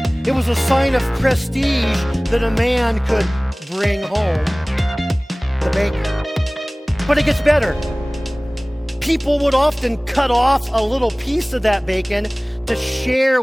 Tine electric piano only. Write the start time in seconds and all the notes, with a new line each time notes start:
0.56 C#4 F4 G#4 A#4
1.82 C#4 F4 G#4 C5
3.09 D#4 G4 A#4 C5
5.61 D#4 G4 A#4 C5
7.63 C#4 F4 G#4 C5
12.68 D#4 G4 A#4 C5